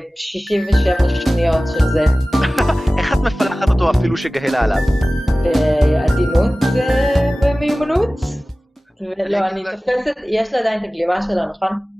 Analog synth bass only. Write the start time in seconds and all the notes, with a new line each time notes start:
0.73 C2
1.00 C2
1.26 A#1
1.53 C2
1.80 A#1
2.06 C2
2.33 C2
2.60 G1
2.87 G1
3.14 G1
3.67 B1
3.94 B1
4.61 G1
4.75 F1
4.88 G1
5.01 F1
5.28 F1
5.55 A#1
5.82 C2
6.08 A#1
6.35 C2
6.62 C2
6.88 A#1
7.15 A#1
7.42 A#1
7.96 D2
8.22 D2
8.89 A#1
9.03 G1
9.17 A1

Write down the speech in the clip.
67 שניות של זה. איך את מפלחת אותו אפילו שגהלה עליו? בעדינות אה, ומיומנות. ולא, אני תופסת, יש לה עדיין את הגלימה שלה, נכון?